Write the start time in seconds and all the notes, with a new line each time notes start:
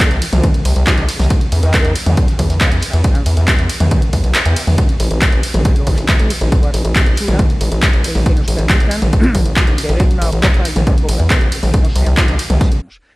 0.00 kick, clap, closed hi-hat
0.11 C2, closed hi-hat
0.22 open hi-hat, ride
0.33 C2, closed hi-hat, mid tom
0.44 kick, closed hi-hat, mid tom
0.54 closed hi-hat
0.65 C2, open hi-hat, ride
0.76 C2, closed hi-hat
0.87 kick, clap, closed hi-hat
0.98 C2, closed hi-hat
1.09 open hi-hat, ride
1.19 C2, open hi-hat, mid tom
1.30 kick, closed hi-hat
1.41 closed hi-hat
1.52 E2, open hi-hat, ride
1.63 E2, closed hi-hat
1.74 kick, clap, closed hi-hat
1.85 E2, closed hi-hat
1.96 open hi-hat, ride
2.06 E2, closed hi-hat, mid tom
2.17 kick, closed hi-hat
2.28 closed hi-hat
2.39 E2, kick, open hi-hat, mid tom, ride
2.50 E2, closed hi-hat
2.61 kick, clap, closed hi-hat
2.72 E2, closed hi-hat
2.83 open hi-hat, ride
2.93 E2, closed hi-hat
3.04 kick, closed hi-hat
3.15 closed hi-hat
3.26 E2, open hi-hat, ride
3.37 E2, closed hi-hat
3.48 kick, clap, closed hi-hat
3.59 E2, closed hi-hat
3.69 open hi-hat, ride
3.80 E2, closed hi-hat, mid tom
3.91 kick, closed hi-hat, mid tom
4.02 closed hi-hat
4.13 E2, kick, open hi-hat, ride
4.24 B1, closed hi-hat
4.35 clap, closed hi-hat
4.46 E2, closed hi-hat
4.56 open hi-hat, ride
4.67 E2, open hi-hat, mid tom
4.78 kick, closed hi-hat
4.89 closed hi-hat
5.00 A1, open hi-hat, ride
5.11 A1, closed hi-hat
5.22 kick, clap, closed hi-hat
5.32 A1, closed hi-hat
5.43 open hi-hat, ride
5.54 A1, closed hi-hat, mid tom
5.65 kick, closed hi-hat
5.76 closed hi-hat
5.87 A1, kick, open hi-hat, mid tom, ride
5.98 A1, closed hi-hat
6.09 kick, clap, closed hi-hat
6.19 A1, closed hi-hat
6.30 open hi-hat, ride
6.41 A1, closed hi-hat
6.52 kick, closed hi-hat
6.63 closed hi-hat
6.74 A1, open hi-hat, ride
6.85 A1, closed hi-hat
6.96 kick, clap, closed hi-hat
7.06 A1, closed hi-hat
7.17 open hi-hat, ride
7.28 A1, closed hi-hat, mid tom
7.39 kick, closed hi-hat, mid tom
7.50 closed hi-hat
7.61 A1, open hi-hat, ride
7.72 A1, closed hi-hat
7.83 kick, clap, closed hi-hat
7.93 A1, closed hi-hat
8.04 open hi-hat, ride
8.15 A1, open hi-hat, mid tom
8.26 kick, closed hi-hat
8.37 closed hi-hat
8.48 A1, open hi-hat, ride
8.59 A1, closed hi-hat
8.69 kick, clap, closed hi-hat
8.80 A1, closed hi-hat
8.91 open hi-hat, ride
9.02 A1, closed hi-hat, mid tom
9.13 kick, closed hi-hat
9.24 closed hi-hat
9.35 A1, kick, open hi-hat, mid tom, ride
9.46 A1, closed hi-hat
9.56 kick, clap, closed hi-hat
9.67 A1, closed hi-hat
9.78 open hi-hat, ride
9.89 A1, closed hi-hat
10.00 kick, closed hi-hat
10.11 closed hi-hat
10.22 A1, open hi-hat, ride
10.33 A1, closed hi-hat
10.43 kick, clap, closed hi-hat
10.54 A1, closed hi-hat
10.65 open hi-hat, ride
10.76 A1, closed hi-hat, mid tom
10.87 kick, closed hi-hat, mid tom
10.98 closed hi-hat
11.09 A1, open hi-hat, ride
11.19 E2, closed hi-hat
11.30 kick, clap, closed hi-hat
11.41 A1, closed hi-hat
11.52 open hi-hat, ride
11.63 A1, open hi-hat, mid tom
11.74 kick, closed hi-hat
11.85 closed hi-hat
11.96 C2, open hi-hat, ride
12.06 C2, closed hi-hat
12.17 kick, clap, closed hi-hat
12.28 C2, closed hi-hat
12.39 open hi-hat, ride
12.50 C2, closed hi-hat, mid tom
12.61 kick, closed hi-hat
12.72 closed hi-hat